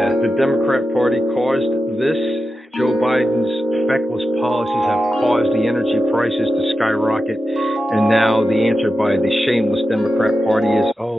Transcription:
vibraphone
Already playing: A#4
0.03 A#3 D#4 F4
0.08 G#4 C#5
2.74 A#3 D#4 F#4
2.79 G#4 A#4
2.87 C5
4.50 G#5 C6
4.68 G#5
4.83 D#5 F#5
5.04 C5 D#5
5.13 C#4 D#4 F4
5.18 G#4 C5
5.27 C#5
7.56 C#6
7.76 F5 G#5
7.89 C#5 F5
8.11 C#5
8.21 A#3 C#4 F4
8.27 G#4 C5
9.96 A#3 C#4 F4 G#4 C5
10.06 C#5
10.28 A#4 C#5
10.51 C#5 F5
10.62 F5 G#5
10.82 A#4 C#5

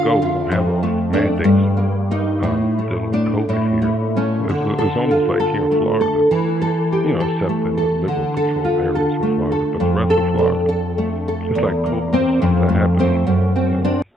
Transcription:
nylon-string guitar
Already playing: D3 F4 A4 F5
0.22 F4
0.51 F2
0.83 A3
1.13 A3 D4
1.44 G2
1.77 A#3
2.11 A#3 D#4
2.43 A2
2.79 A3
3.13 A3 D4
3.49 A2
3.82 A3
4.16 A3 C#4
4.49 D3
4.78 A4
5.11 F4
5.40 A4
5.72 A3
6.01 A4
6.31 E3
6.62 A4
6.92 G4
7.20 A4
7.49 A3
7.77 A4
8.08 D3
8.37 A4
8.65 F4
8.95 A4
9.23 A3
9.52 A4
9.80 F2
10.10 A4
10.38 D4
10.69 A4
10.98 A3
11.28 A4
11.55 E2
11.86 A#3
12.13 A#3 C4
12.42 F2
12.69 A3
12.99 A3 C4
13.27 F#2
13.56 C4
13.85 C4 D4

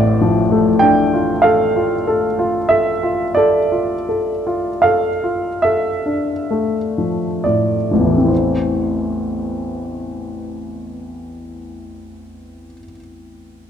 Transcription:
grand piano
Already playing: A1 A2 D5
0.21 F3
0.52 A3
0.79 D4 G5
1.14 F4
1.42 A4 F5
1.76 F4
2.07 A4
2.39 F4
2.69 A4 E5
3.03 F4
3.35 A4 D5
3.72 F4
4.09 A4
4.47 F4
4.82 A4 F5
5.24 F4
5.62 A4 E5
6.06 D4
6.51 A3
6.98 F3
7.44 A2 D5
7.91 A1 F3
7.99 E2
8.05 E3
8.11 A3
8.18 C4
8.24 E4 C5

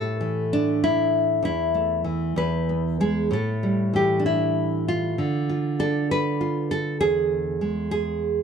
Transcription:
nylon-string guitar
Already playing: A2 A4
0.21 E3
0.53 D4
0.84 E4
1.43 E2 E4
1.74 A3
2.04 E3
2.36 E2 B4
2.69 B3
3.00 G#3 G#4
3.31 A2 A4
3.63 G3
3.93 E3 G4
4.20 D4
4.26 E4
4.88 F4
5.18 D3
5.49 F4
5.79 D4 A4
6.11 B4
6.41 F4
6.71 A4
7.00 E2 G#4
7.61 G#3
7.91 G#4

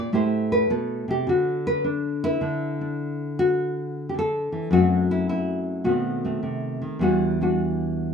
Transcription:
nylon-string guitar
Already playing: A#2 D5
0.13 A2 A3 E4 G4 C5
0.52 B4
0.70 B2 A4
1.08 C3 G4
1.27 D3 F#4
1.67 B4
1.84 D4
2.24 E4 B4
2.41 D3 D4
2.81 D4
3.39 F#4
4.09 G4
4.14 D3
4.19 A4
4.52 E3
4.71 F#2 F#3 A3 C4 F#4
5.11 E4
5.29 E4
5.84 B2 D#3 A3 C4 F#4
6.25 A3 C4
6.43 C3
6.82 D#3
6.99 E2 E3 G3 D4 F#4
7.41 G3 D4 F#4

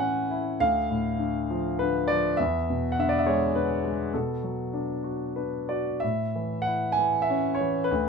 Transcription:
grand piano
Already playing: A2 E3 E4 E5 G#5
0.00 C#4 F#5
0.31 E4
0.60 D2 F5
0.90 A2
1.19 D3
1.50 F3
1.79 D3 B4
2.08 F3 D5
2.37 E2 E5
2.70 B2
2.92 F#5
2.99 D3 E5
3.09 D5
3.19 E5
3.26 G#3 C#5
3.55 D3 B4
3.84 G#3
4.14 B2 A4
4.43 F#3
4.73 D4
5.04 F#4
5.36 D4 B4
5.69 F#4 D5
6.00 A2 E5
6.36 E3
6.62 F#5
6.67 E4
6.92 G#5
6.98 E3
7.22 E5
7.30 C#4
7.55 C#5
7.60 E3
7.84 B4
7.91 D2

